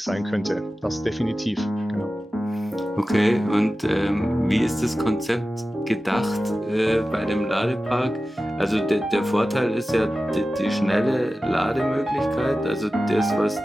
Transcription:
0.07 G#2
0.45 D#3 C4 G#4
0.82 D#2
1.20 D#3 C4 G#4
1.57 G#2
1.95 F3 C#4 A#4
2.33 G#2
2.71 F3 C#4 A#4
3.10 G#2
3.47 D#3 C4 G#4
3.83 D#2
4.20 E1 E2
4.57 D#2
4.97 D#3 C#4 G4
5.35 A#2
5.73 D#3 C#4 G4
6.11 G#2 A#4
6.33 C5
6.49 D#3 D#4 G#4
6.86 D#2 C#5
7.12 D#5
7.24 D#3 D#4 G4 C5
7.49 C#5
7.61 A#2
7.86 D#5
8.02 D#3 C#4 G4
8.37 D#2 F5
8.76 D#3 C#4 G4 D#5
9.01 G5
9.12 G#2 A#4
9.36 C5
9.52 D#3 C4 G#4
9.88 D#2 C#5
10.16 D#5
10.28 D#3 A#3 G4 C5
10.53 C#5
10.66 G#2
10.91 D#5
11.05 D#3 C4 G#4
11.42 D#2 F5
11.80 D#3 C4 G#4 D#5
12.06 G#5
12.18 D#2 C#5
12.40 D#5
12.56 D#3 C#4 G4
12.93 G#2 F5
13.19 G5
13.30 D#3 C4 G#4 D#5
13.56 F5

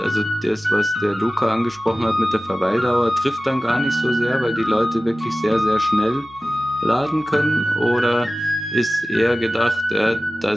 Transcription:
0.04 G#1 F#6
0.64 F#6
0.95 G#1 D#6
1.12 F6
1.16 D#6
1.29 C#6
1.33 D#6
1.56 D#6
1.60 C#6
1.86 F#1 D#6
2.47 C#6
2.77 F#1 F6
2.81 D#6
3.38 C#6
3.67 D#2 F#6
4.29 G#6
4.34 F#6
4.59 D#2 D#6
5.20 C#6
5.49 C#2 D#6
6.10 C#6
6.40 C#2 D#6
7.02 C#6 D#6
7.32 G#1 F#6
7.93 G#6
7.97 F#6
8.23 G#1 A#6
8.27 G#6
9.14 F#1 F#6
10.06 F#1

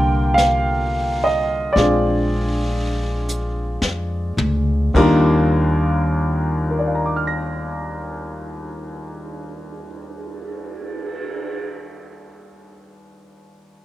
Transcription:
Already playing: C2 D3 G3 A#3 F4 A#4 G5
0.34 F5, brush sweep, snare, hi-hat pedal
1.24 D#5
1.73 A#1 G#3 C4 G#4 D5
1.77 D4 F4, brush sweep, snare
3.29 hi-hat pedal
3.82 F2, snare
4.37 D2, mid tom
4.94 D#2 D#3 G3 D4 F4 A#4, kick, ride
6.10 cymbal swell
6.71 A#4
6.79 D5
6.87 F5
6.95 A#5
7.06 D6
7.16 F6
7.27 A#6

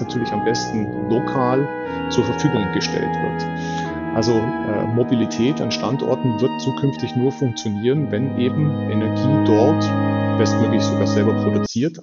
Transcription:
0.04 B1 D#3 D#4 G#4 G#5
0.49 B3
0.94 G#3 D#4 B4 G#5
1.85 E2 C#4 A#4 G#5
2.33 B3
2.82 A#3 C#4 G#4 G#5
3.34 G#3
3.85 D#2 B3 D#4 E4 G#5
4.90 D#4 D#5
5.92 D#4 A#5
6.98 G5
7.95 G#2 D#3 B3 G#4 D#5
8.90 D#4
9.87 C#4
11.26 B3
11.48 G#3

